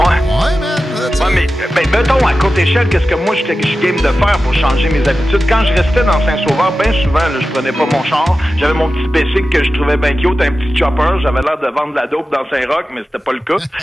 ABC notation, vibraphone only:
X:1
M:4/4
L:1/16
Q:"Swing 16ths" 1/4=84
K:E
V:1 name="Vibraphone"
z6 [CFGA] z3 [CFGA]6 | z6 [B,EGB] z8 z | z8 z3 [B,EGB] z4 | [B,CDF]16 |]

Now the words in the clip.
Ouais, man. là. Ouais, mais ben, mettons, à courte échelle, qu'est-ce que moi, je suis game de faire pour changer mes habitudes? Quand je restais dans Saint-Sauveur, bien souvent, là, je prenais pas mon char. J'avais mon petit bicycle que je trouvais bien cute, un petit chopper. J'avais l'air de vendre de la dope dans Saint-Roch, mais c'était pas le cas.